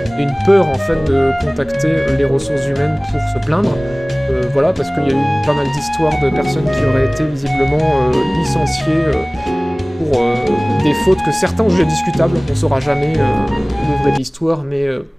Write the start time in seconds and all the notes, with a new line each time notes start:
0.05 A#2, hi-hat pedal, ride
0.09 F5
0.28 G5, ride
0.38 G#2, ride
0.72 G2, hi-hat pedal, ride
0.78 D#5
0.95 A#3 D#4 G#4 C#5
1.06 F2, ride
1.11 F5
1.40 D#2, hi-hat pedal, ride
1.46 D#5
1.65 C#5
1.74 C#2, ride
1.95 snare
2.07 C2, snare, hi-hat pedal, ride
2.29 A#3 D#4 G#4 C#5, kick
2.41 A#1 C#5, ride
2.75 G1 F5, hi-hat pedal, ride
2.96 G5, kick, ride
3.09 G#1 F5, ride
3.42 A1, hi-hat pedal, ride
3.63 C3 F4 A#4 C#5 D#5, snare, ride
3.75 A#1
3.97 muted upright bass stroke
4.08 C2, hi-hat pedal, ride
4.30 kick
4.41 C#2, ride
4.53 A#1
4.63 G#1
4.75 F2 F5, hi-hat pedal, ride
4.97 A#3 D#4 G#4 C#5
5.09 G#2 G#5, ride
5.42 F#2, hi-hat pedal, ride
5.47 A#5
5.54 D#2, snare
5.65 C#2, snare, ride
5.77 D#2 G#5, ride
6.10 C#2 F#5, hi-hat pedal, ride
6.31 F#3 C4 F4 G#4 F#5
6.44 C#2 F#5, ride
6.66 D#5, kick, crash
6.77 G#1 C3 F4 A#4 C#5, hi-hat pedal
7.00 kick
7.09 A#1, ride
7.30 muted upright bass stroke
7.43 C2 F#5, hi-hat pedal, ride
7.66 kick, ride
7.77 C#2 G#5, ride
8.11 D#2 G#3 C#4 F#4 A#4 A#5, hi-hat pedal, ride
8.34 kick, ride
8.44 C2 G#5, ride
8.67 F#5
8.78 C#2 D#5, hi-hat pedal, ride
9.11 D#2 F#5, ride
9.34 G#5, kick, crash
9.45 F2 C4 F4 F#4 G#4, hi-hat pedal
9.78 F#2, ride
10.12 A#2 F#5, hi-hat pedal, ride
10.34 snare
10.45 G#2 G3 C4 F4 A4 G#5, ride
10.57 snare
10.69 G#3 C#4 F#4 A#4, snare
10.79 F2 A#5, hi-hat pedal, ride
10.90 D#2, snare
11.00 C#2, snare, ride
11.12 D#2 G#5, ride
11.46 F2, hi-hat pedal, ride
11.68 C4 F4 A#4 C#5, snare
11.72 A#5
11.80 D#2 G#5, ride
12.13 C#2 F#3 C4 F4 G#4, hi-hat pedal, ride
12.35 snare, ride
12.47 G#1, ride
12.80 A#1, hi-hat pedal, ride
12.84 F#5
13.03 ride
13.14 G#1 A3 D4 G4 B4 G#5, ride
13.35 G#3 C#4 F#4 A#4, snare
13.47 A#1 A#5, hi-hat pedal, ride
13.69 G#5, kick, ride
13.80 C2, snare
14.03 G#3 C#4 F#4 A#4, kick, ride
14.14 C#2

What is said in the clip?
et une peur en fait de contacter les ressources humaines pour se plaindre. Euh, voilà, parce qu'il y a eu pas mal d'histoires de personnes qui auraient été visiblement licenciées pour euh, des fautes que certains ont jugées discutables. On saura jamais euh, le vrai de l'histoire, mais euh,